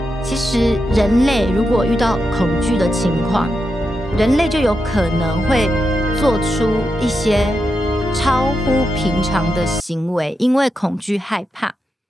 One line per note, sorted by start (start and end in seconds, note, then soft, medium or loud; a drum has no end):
0.00 4.09 F1 medium
0.00 0.86 C2 medium
0.00 0.27 C3 medium
0.00 0.87 C3 medium
0.00 0.94 C4 soft
0.00 0.87 G4 medium
0.00 0.90 G4 medium
0.00 4.09 A#4 medium
0.00 0.87 D#5 medium
0.00 4.10 A#5 medium
0.00 0.22 D6 soft
0.28 0.58 C3 soft
0.58 0.94 C3 soft
0.58 taiko medium
0.90 4.09 A#1 medium
0.90 1.87 A#2 medium
0.90 4.10 A#2 medium
0.90 4.10 D4 medium
0.90 4.12 F4 medium
0.90 2.80 A#4 medium
0.90 4.14 D5 medium
0.90 4.09 F5 soft
0.90 taiko medium
1.24 1.55 A#3 soft
1.39 taiko medium
1.56 2.83 A#3 soft
1.71 taiko medium
1.88 2.19 A#2 soft
2.19 2.51 A#2 medium
2.19 taiko medium
2.51 3.15 A#2 soft
2.51 taiko medium
2.84 4.16 A#3 soft
2.84 3.14 G4 medium
2.84 4.74 C5 soft
3.15 3.48 A#2 medium
3.15 4.14 G4 medium
3.49 3.80 A#2 soft
3.81 4.16 A#2 soft
3.81 taiko medium
4.12 7.32 F1 medium
4.12 7.32 G#1 medium
4.12 7.32 G#2 medium
4.12 5.10 G#2 medium
4.12 7.35 D#4 medium
4.12 7.32 F4 medium
4.12 5.14 G#4 medium
4.12 7.36 C5 medium
4.12 7.36 D#5 medium
4.12 7.32 F5 medium
4.12 7.35 C6 medium
4.12 taiko loud
4.46 4.78 G#3 soft
4.61 taiko medium
4.79 6.07 G#3 medium
4.93 taiko medium
5.11 5.42 G#2 soft
5.42 5.74 G#2 medium
5.42 6.10 C5 medium
5.42 taiko medium
5.74 6.38 G#2 medium
5.74 taiko medium
6.08 7.68 G#3 medium
6.08 7.38 A#4 medium
6.40 6.71 G#2 medium
6.72 7.03 G#2 medium
7.04 7.35 G#2 medium
7.04 taiko medium
7.35 9.80 F1 medium
7.35 9.80 G#1 medium
7.35 9.80 G#2 medium
7.35 8.32 G#2 medium
7.35 9.80 D#4 medium
7.35 9.80 F4 medium
7.35 8.03 G#4 medium
7.35 9.80 C5 medium
7.35 9.80 D#5 medium
7.35 9.80 F5 medium
7.35 9.80 C6 medium
7.35 taiko medium
7.69 8.00 G#3 soft
7.84 taiko medium
8.01 9.29 G#3 medium
8.01 9.30 F4 medium
8.17 taiko medium
8.33 8.64 G#2 medium
8.65 8.97 G#2 medium
8.65 taiko medium
8.97 9.60 G#2 medium
8.97 taiko medium
9.30 9.80 G#3 medium
9.62 9.80 G#2 medium